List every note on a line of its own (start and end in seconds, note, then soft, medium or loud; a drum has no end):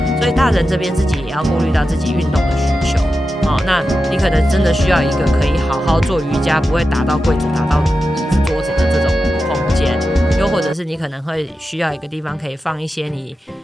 0.00 0.28 D#2 medium
0.00 1.39 D#3 medium
0.00 1.39 F#3 medium
0.00 1.40 A#3 medium
0.00 1.40 C#4 medium
0.00 1.41 F#4 loud
0.00 2.31 F#4 medium
0.00 7.20 D#5 medium
0.00 0.48 F#5 loud
0.00 2.32 A#5 medium
0.05 muted conga soft
0.05 high conga medium
0.05 shaker soft
0.22 shaker medium
0.36 0.74 D#2 medium
0.36 high conga medium
0.36 shaker soft
0.51 kick loud
0.51 muted conga medium
0.51 shaker soft
0.68 shaker soft
0.84 shaker medium
0.98 1.08 C#2 medium
0.98 low conga medium
0.98 shaker soft
1.12 finger snap medium
1.12 kick loud
1.12 muted conga soft
1.12 shaker soft
1.29 shaker soft
1.42 1.82 D#2 medium
1.42 2.31 D#3 medium
1.42 2.31 F#3 medium
1.42 2.32 A#3 medium
1.42 2.32 C#4 medium
1.42 shaker medium
1.46 2.33 F#4 medium
1.59 muted conga medium
1.59 shaker soft
1.74 kick loud
1.74 shaker soft
1.90 2.28 D#2 medium
1.90 shaker soft
2.05 high conga medium
2.05 shaker medium
2.21 muted conga soft
2.21 shaker soft
2.33 2.73 C#2 medium
2.33 3.84 C#3 medium
2.33 3.84 F3 medium
2.33 3.85 G#3 medium
2.33 3.85 C4 medium
2.33 3.86 F4 loud
2.33 7.21 G#4 medium
2.33 4.78 C6 medium
2.33 kick loud
2.33 closed hi-hat medium
2.33 muted conga soft
2.33 shaker soft
2.38 2.65 F5 loud
2.51 closed hi-hat soft
2.67 3.01 F5 loud
2.67 shaker medium
2.81 3.19 C#2 medium
2.81 closed hi-hat soft
2.81 muted conga medium
2.81 shaker soft
2.96 3.59 D#5 medium
2.96 kick loud
2.96 closed hi-hat soft
2.96 shaker soft
3.13 closed hi-hat soft
3.13 shaker soft
3.28 shaker medium
3.42 3.53 G#1 medium
3.42 closed hi-hat soft
3.42 muted conga soft
3.42 low conga medium
3.42 shaker soft
3.58 4.22 C#5 medium
3.58 finger snap medium
3.58 kick loud
3.58 closed hi-hat medium
3.58 shaker soft
3.87 4.26 C#2 medium
3.87 4.77 C3 medium
3.87 4.75 C#3 medium
3.87 4.76 F3 medium
3.87 4.76 G#3 medium
3.87 muted conga medium
3.87 shaker medium
3.91 4.78 F4 medium
4.04 closed hi-hat soft
4.04 shaker soft
4.19 4.53 F5 loud
4.19 kick loud
4.19 closed hi-hat medium
4.19 shaker soft
4.34 4.72 C#2 medium
4.34 shaker soft
4.50 4.83 D#5 medium
4.50 muted conga soft
4.50 shaker medium
4.66 closed hi-hat soft
4.66 shaker soft
4.79 5.18 C#2 medium
4.79 6.30 C3 medium
4.79 6.29 C#3 medium
4.79 6.29 F3 medium
4.79 6.30 G#3 medium
4.79 6.31 F4 loud
4.79 5.14 C#5 medium
4.79 10.73 G#5 medium
4.79 kick medium
4.79 closed hi-hat medium
4.79 shaker soft
4.96 closed hi-hat soft
4.96 muted conga medium
4.96 high conga medium
4.96 shaker soft
5.11 6.34 C5 medium
5.11 shaker medium
5.26 5.64 C#2 medium
5.26 closed hi-hat soft
5.26 high conga medium
5.26 shaker soft
5.41 kick medium
5.41 closed hi-hat soft
5.41 shaker soft
5.57 closed hi-hat soft
5.57 muted conga soft
5.57 shaker soft
5.73 shaker medium
5.87 5.98 G#1 medium
5.87 closed hi-hat soft
5.87 low conga medium
5.87 shaker soft
6.02 finger snap medium
6.02 kick loud
6.02 closed hi-hat medium
6.02 muted conga medium
6.02 shaker soft
6.19 shaker soft
6.31 6.71 C#2 medium
6.31 7.20 C#3 medium
6.31 7.21 F3 medium
6.31 7.21 G#3 medium
6.31 7.22 C4 medium
6.31 7.22 F4 medium
6.31 shaker medium
6.49 closed hi-hat soft
6.49 shaker soft
6.63 kick loud
6.63 closed hi-hat soft
6.63 muted conga medium
6.63 shaker soft
6.79 7.17 C#2 medium
6.79 closed hi-hat soft
6.79 shaker soft
6.94 high conga medium
6.94 shaker medium
7.10 closed hi-hat soft
7.10 muted conga medium
7.10 shaker soft
7.24 7.63 D#2 medium
7.24 8.74 D#3 loud
7.24 8.74 F#3 medium
7.24 8.75 A#3 medium
7.24 8.75 C#4 medium
7.24 8.75 F#4 medium
7.24 8.51 A#4 loud
7.24 10.73 A#4 medium
7.24 10.73 D#5 medium
7.24 10.73 F#5 medium
7.24 kick medium
7.24 closed hi-hat medium
7.24 shaker soft
7.40 closed hi-hat soft
7.55 shaker medium
7.71 8.09 D#2 medium
7.71 closed hi-hat soft
7.71 muted conga medium
7.71 shaker soft
7.86 kick loud
7.86 closed hi-hat medium
7.86 shaker soft
8.01 closed hi-hat soft
8.01 shaker soft
8.17 muted conga medium
8.17 shaker medium
8.32 8.42 C#2 medium
8.32 closed hi-hat soft
8.32 low conga medium
8.32 shaker soft
8.47 9.43 C#5 loud
8.47 finger snap medium
8.47 kick loud
8.47 closed hi-hat medium
8.47 shaker soft
8.76 9.16 D#2 medium
8.76 9.65 D#3 medium
8.76 9.66 F#3 medium
8.76 9.66 A#3 medium
8.76 9.67 C#4 medium
8.76 9.67 F#4 medium
8.76 muted conga medium
8.76 shaker medium
8.94 closed hi-hat soft
8.94 shaker soft
9.08 kick loud
9.08 closed hi-hat medium
9.08 shaker soft
9.24 9.62 D#2 medium
9.24 muted conga medium
9.24 shaker soft
9.39 9.74 C5 loud
9.39 shaker medium
9.55 closed hi-hat soft
9.55 shaker soft
9.68 10.08 D#2 medium
9.68 10.73 D#3 medium
9.68 10.73 F#3 medium
9.68 10.73 A#3 medium
9.68 10.73 C#4 medium
9.68 10.73 F#4 loud
9.68 kick medium
9.68 closed hi-hat medium
9.68 shaker soft
9.72 10.73 C#5 loud
9.85 closed hi-hat soft
9.85 muted conga medium
9.85 high conga medium
9.85 shaker soft
10.01 shaker medium
10.15 10.54 D#2 medium
10.15 closed hi-hat soft
10.15 high conga medium
10.15 shaker soft
10.31 kick medium
10.31 closed hi-hat medium
10.31 muted conga medium
10.31 shaker soft
10.47 closed hi-hat soft
10.47 shaker soft
10.62 shaker medium